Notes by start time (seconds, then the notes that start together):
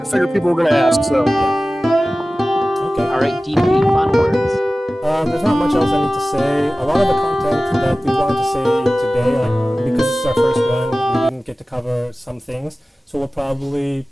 Already playing: D2 D3 C4 D4
0.13 C4
0.36 D2
0.70 E4 F#4
0.91 G2 D4
1.26 G4
1.47 G2
1.84 E4
1.97 F4
2.06 G2
2.39 G4
2.61 G2
2.98 F4
3.19 G2 F4
3.57 F#4
3.74 G2 G4
4.14 A#4
4.33 G2 B4
4.88 G2
5.26 F4
5.45 G2 D4
5.73 F#4
5.81 G4
6.03 G2
6.38 F4
6.59 G2
6.95 G4
7.13 G2
7.51 F4
7.72 G2 F4
8.07 G4
8.28 G2 G4
8.65 A#4
8.86 G2 B4
9.23 B3
9.43 A2
9.78 B2
9.99 C3 C5
10.37 A#4
10.56 C3 A#4
10.92 G4
11.13 C3 E4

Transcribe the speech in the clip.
I figured people were going to ask, so Yeah. Okay. All right, DP. Final words. Uh, there's not much else I need to say. A lot of the content that we wanted to say today, like because it's our first run, we didn't get to cover some things, so we'll probably